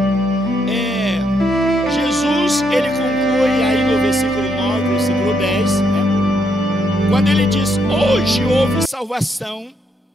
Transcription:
Already playing: double bass section C2, ambient pad C3 G3 E4 G4 D5, cello G3, synth bell B4, synth texture D5 D6
0.47 cello B3
0.94 cello G3
1.40 cello E4
1.83 cello D4, synth bell C5
2.75 double bass section G1, ambient pad G3, cello C4, synth bell D5
2.99 ambient pad D4
4.16 ambient pad F3
4.58 cello B3, ambient pad A4
5.53 cello G3
6.46 cello G3
7.39 synth bell B4
7.84 cello A3
8.29 cello B3
8.75 cello E4

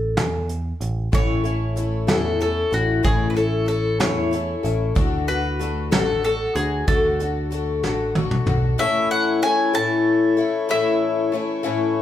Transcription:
Already playing: picked electric bass A1, mandolin A4
0.17 picked electric bass E2, snare, closed hi-hat
0.49 closed hi-hat
0.81 picked electric bass A1, closed hi-hat
1.12 picked electric bass A1, twelve-string acoustic guitar A2 E3 A3 C#4 E4 A4, mandolin C#5, kick, closed hi-hat
1.44 twelve-string acoustic guitar A3 C#4 E4 A4, closed hi-hat
1.76 twelve-string acoustic guitar A3 C#4 E4 A4, closed hi-hat
2.07 picked electric bass E2, twelve-string acoustic guitar A2 E3 A3 C#4 E4 A4, mandolin A4, snare, closed hi-hat
2.39 twelve-string acoustic guitar A3 C#4 E4 A4, mandolin A4, closed hi-hat
2.71 picked electric bass A1, twelve-string acoustic guitar A3 C#4 E4 A4, mandolin F#4, closed hi-hat
3.03 picked electric bass A1, twelve-string acoustic guitar A2 E3 A3 C#4 E4 A4, mandolin G#4, kick, closed hi-hat
3.30 mandolin B4
3.34 twelve-string acoustic guitar A3 C#4 E4 A4, mandolin A4, closed hi-hat
3.66 twelve-string acoustic guitar A3 C#4 E4 A4, mandolin A4, closed hi-hat
4.00 picked electric bass E2, twelve-string acoustic guitar A2 E3 A3 C#4 E4 A4, mandolin C#5, snare, closed hi-hat
4.31 twelve-string acoustic guitar A3 C#4 E4 A4, closed hi-hat
4.63 picked electric bass A1, twelve-string acoustic guitar A3 C#4 E4 A4, closed hi-hat
4.95 picked electric bass D2, twelve-string acoustic guitar D3 A3 D4 F#4 A4, kick, closed hi-hat
5.27 twelve-string acoustic guitar D4 F#4 A4, mandolin B4, closed hi-hat
5.59 twelve-string acoustic guitar A3 D4 F#4 A4, closed hi-hat
5.91 picked electric bass A1, twelve-string acoustic guitar D3 A3 D4 F#4 A4, mandolin A4, snare, closed hi-hat
6.23 twelve-string acoustic guitar A3 D4 F#4 A4, mandolin A4, closed hi-hat
6.55 picked electric bass D2, twelve-string acoustic guitar D4 F#4, mandolin G#4, closed hi-hat
6.87 picked electric bass D2, twelve-string acoustic guitar D3 A3 D4 F#4 A4, mandolin A4, kick, closed hi-hat
7.19 twelve-string acoustic guitar D4 F#4 A4, closed hi-hat
7.51 twelve-string acoustic guitar A3 D4 F#4 A4, closed hi-hat
7.83 picked electric bass A1, twelve-string acoustic guitar D3 A3 D4 F#4 A4, snare
8.15 twelve-string acoustic guitar A3 D4 F#4 A4, high tom
8.31 mid tom
8.46 picked electric bass B1, twelve-string acoustic guitar D4 F#4 A4, mid tom
8.78 twelve-string acoustic guitar A2 E3 A3 C#4 E4 A4, harmonium A3 E4 C#5, mandolin E5
9.11 mandolin F#5
9.42 twelve-string acoustic guitar A3 C#4 E4 A4, mandolin G#5
9.73 twelve-string acoustic guitar A2 E3 A3 C#4 E4 A4, mandolin A5
10.37 twelve-string acoustic guitar A3 C#4 E4 A4
10.69 twelve-string acoustic guitar A2 E3 A3 C#4 E4 A4, mandolin E5
11.32 twelve-string acoustic guitar A3 C#4 E4 A4
11.63 twelve-string acoustic guitar A2 E3 A3 C#4 E4 A4

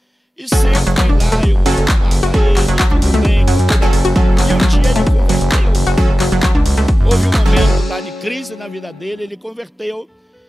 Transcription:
0.52 synth arpeggio sound F#3, supersaw synth F#3 C#4 A4, synth drone F#3 C#4, kick, closed hi-hat
0.64 analog synth bass F#1
0.75 analog synth bass F#1, synth arpeggio sound F#3, clap, open hi-hat, ride
0.87 analog synth bass F#1, synth arpeggio sound F#3, closed hi-hat
0.98 synth arpeggio sound F#3, kick, clap, closed hi-hat
1.09 analog synth bass E1, synth arpeggio sound D4
1.20 analog synth bass E1, open hi-hat, ride
1.32 analog synth bass E1, synth arpeggio sound A3, closed hi-hat
1.43 kick, closed hi-hat
1.55 analog synth bass F#1
1.66 analog synth bass F#1, synth arpeggio sound F#3, supersaw synth F#3 C#4 A4, open hi-hat, ride
1.77 analog synth bass F#1, closed hi-hat
1.88 kick, clap, closed hi-hat
2.00 analog synth bass F#1
2.11 analog synth bass F#1, open hi-hat, ride
2.23 analog synth bass F#1, synth arpeggio sound F#4, closed hi-hat
2.34 synth arpeggio sound F#3, supersaw synth F#3 C#4 A4, kick, closed hi-hat
2.46 analog synth bass F#1
2.57 analog synth bass F#1, synth arpeggio sound F#3, clap, open hi-hat, ride
2.68 analog synth bass F#1, synth arpeggio sound F#3, closed hi-hat
2.79 synth arpeggio sound F#3, kick, clap, closed hi-hat
2.91 analog synth bass C#2, synth arpeggio sound D4
3.02 analog synth bass C#2, open hi-hat, ride
3.14 analog synth bass C#2, synth arpeggio sound A3, closed hi-hat
3.25 kick, closed hi-hat
3.37 analog synth bass F#2
3.47 analog synth bass F#2, synth arpeggio sound F#3, open hi-hat, ride
3.59 analog synth bass F#2, closed hi-hat
3.70 kick, clap, closed hi-hat
3.82 analog synth bass F#1, supersaw synth F#3 C#4 A4
3.93 analog synth bass F#1, open hi-hat, ride
4.05 analog synth bass F#1, synth arpeggio sound F#4, closed hi-hat
4.16 synth arpeggio sound F#3, supersaw synth F#3 C#4 A4, kick, closed hi-hat
4.28 analog synth bass F#1
4.38 analog synth bass F#1, synth arpeggio sound F#3, clap, open hi-hat, ride
4.50 analog synth bass F#1, synth arpeggio sound F#3, closed hi-hat
4.61 synth arpeggio sound F#3, kick, clap, closed hi-hat
4.73 analog synth bass E1, synth arpeggio sound D4
4.84 analog synth bass E1, open hi-hat, ride
4.96 analog synth bass E1, synth arpeggio sound A3, closed hi-hat
5.07 kick, closed hi-hat
5.18 analog synth bass F#1
5.29 analog synth bass F#1, synth arpeggio sound F#3, open hi-hat, ride
5.41 analog synth bass F#1, closed hi-hat
5.52 kick, clap, closed hi-hat
5.64 analog synth bass F#1
5.75 analog synth bass F#1, open hi-hat, ride
5.86 analog synth bass F#1, synth arpeggio sound F#4, closed hi-hat
5.98 synth arpeggio sound F#3, supersaw synth F#3 C#4 A4, kick, closed hi-hat
6.09 analog synth bass F#1
6.20 analog synth bass F#1, synth arpeggio sound F#3, clap, open hi-hat, ride
6.32 analog synth bass F#1, synth arpeggio sound F#3, closed hi-hat
6.43 synth arpeggio sound F#3, kick, clap, closed hi-hat
6.55 analog synth bass C#2, synth arpeggio sound D4
6.65 analog synth bass C#2, open hi-hat, ride
6.77 analog synth bass C#2, synth arpeggio sound A3, closed hi-hat
6.88 kick, closed hi-hat
7.00 analog synth bass F#2
7.11 analog synth bass F#2, synth arpeggio sound F#3, open hi-hat, ride
7.23 analog synth bass F#2, closed hi-hat
7.34 kick, clap, closed hi-hat
7.46 analog synth bass F#1, supersaw synth F#3 C#4 A4
7.57 analog synth bass F#1, supersaw synth F#3 C#4 A4, synth arpeggio sound F#3, kick, crash

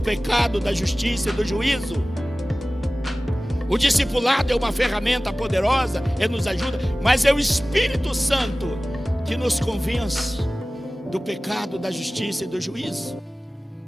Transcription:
Already playing: 808-style bass F1, grand piano C3 F3 G3 F4 G4, analog synth pad F3 D4 G4, kalimba B3 B4
0.06 cross-stick
0.17 kalimba C4 C5, closed hi-hat
0.37 808-style bass A1, grand piano C3 E3 A3, analog synth pad A3 E4 A4, kalimba D4 D5, kick, closed hi-hat
0.41 grand piano E4
0.61 kalimba C4 C5, closed hi-hat
0.67 closed hi-hat
0.72 closed hi-hat
0.78 closed hi-hat
0.83 808-style bass A1, kalimba B3 B4, kick, closed hi-hat
1.03 grand piano C3 E3 A3, kalimba C4 C5, closed hi-hat
1.08 grand piano G4
1.28 kalimba B3 B4, clap, closed hi-hat
1.48 grand piano C3 E3 A3, kalimba A4 A5
1.52 grand piano E4
1.72 kalimba B3 B4, closed hi-hat
1.83 cross-stick
1.94 808-style bass E2, kick, closed hi-hat
2.15 grand piano C3 E3 A3, analog synth pad D4, kalimba D4 D5, closed hi-hat
2.19 grand piano E4
2.39 808-style bass C2, kalimba C4 C5, closed hi-hat
2.50 808-style bass C2, kick, cross-stick
2.61 kalimba B3 B4, closed hi-hat
2.81 808-style bass A1, grand piano C3 E3 A3, kalimba C4 C5, kick, closed hi-hat
2.86 grand piano E4
3.06 kalimba B3 B4, clap, closed hi-hat
3.26 808-style bass A2, grand piano C3 E3 A3, kalimba A4 A5, kick
3.30 grand piano E4
3.50 808-style bass A1, kalimba B3 B4, kick, closed hi-hat
3.61 cross-stick
3.72 kalimba C4 C5, open hi-hat
3.92 808-style bass F1, grand piano C3 F3 G3, analog synth pad C3 F3 G4, kalimba D4 D5, kick, closed hi-hat
3.97 grand piano F4
4.17 kalimba C4 C5, soft synth lead B4, closed hi-hat
4.22 closed hi-hat
4.28 closed hi-hat
4.33 closed hi-hat
4.39 808-style bass F1, kalimba B3 B4, soft synth lead C5, kick, closed hi-hat
4.59 grand piano C3 F3 G3, kalimba C4 C5, closed hi-hat
4.63 grand piano F4
4.83 kalimba B3 B4, clap, closed hi-hat
5.03 grand piano C3 F3 G3, kalimba A4 A5
5.08 grand piano E4
5.28 kalimba B3 B4, soft synth lead D5, closed hi-hat
5.39 cross-stick
5.50 808-style bass C2, soft synth lead E5, kick, closed hi-hat
5.70 grand piano C3 F3 G3, kalimba D4 D5, closed hi-hat
5.74 grand piano F4
5.94 kalimba C4 C5, soft synth lead F5, closed hi-hat
6.05 808-style bass F2, kick
6.16 kalimba B3 B4, soft synth lead C5, closed hi-hat
6.37 808-style bass C2, grand piano C3 F3 G3, kalimba C4 C5, kick, closed hi-hat
6.41 grand piano G4
6.61 kalimba B3 B4, clap, closed hi-hat
6.81 808-style bass F1, grand piano C3 F3 G3, kalimba A4 A5, kick
6.86 grand piano F4
7.06 808-style bass F1, kalimba B3 B4, kick, closed hi-hat
7.17 cross-stick
7.27 kalimba C4 C5, closed hi-hat
7.48 808-style bass A1, grand piano C3 E3 A3, analog synth pad A3 E4 A4, kalimba D4 D5, kick, closed hi-hat
7.53 grand piano E4
7.72 kalimba C4 C5, soft synth lead B4, closed hi-hat
7.78 closed hi-hat
7.83 closed hi-hat
7.89 closed hi-hat
7.94 808-style bass A1, kalimba B3 B4, kick, closed hi-hat
8.14 grand piano C3 E3 A3, kalimba C4 C5, closed hi-hat
8.19 grand piano G4
8.39 kalimba B3 B4, clap, closed hi-hat
8.59 grand piano C3 E3 A3, kalimba A4 A5
8.64 grand piano E4
8.83 kalimba B3 B4, soft synth lead D5, closed hi-hat
8.94 cross-stick
9.05 808-style bass E2, soft synth lead E5, kick, closed hi-hat
9.26 grand piano C3 E3 A3, analog synth pad D4, kalimba D4 D5, closed hi-hat
9.30 grand piano E4
9.50 808-style bass C2, kalimba C4 C5, soft synth lead F5, closed hi-hat
9.61 808-style bass C2, kick, cross-stick
9.72 kalimba B3 B4, soft synth lead E5, closed hi-hat
9.92 808-style bass A1, grand piano C3 E3 A3, kalimba C4 C5, kick, closed hi-hat
9.97 grand piano E4
10.17 kalimba B3 B4, clap, closed hi-hat
10.37 808-style bass A2, grand piano C3 E3 A3, kalimba A4 A5, kick
10.41 grand piano E4
10.61 kalimba B3 B4
10.84 kalimba C4 C5
11.03 grand piano C3 F3 G3, kalimba D4 D5
11.08 grand piano F4
11.28 kalimba C4 C5
11.50 kalimba B3 B4
11.70 grand piano C3 F3 G3, kalimba C4 C5
11.75 grand piano F4
11.94 kalimba B3 B4
12.14 grand piano C3 F3 G3, kalimba A4 A5
12.19 grand piano E4
12.39 kalimba B3 B4
12.81 grand piano C3 F3 G3, kalimba D4 D5
12.86 grand piano F4
13.06 kalimba C4 C5

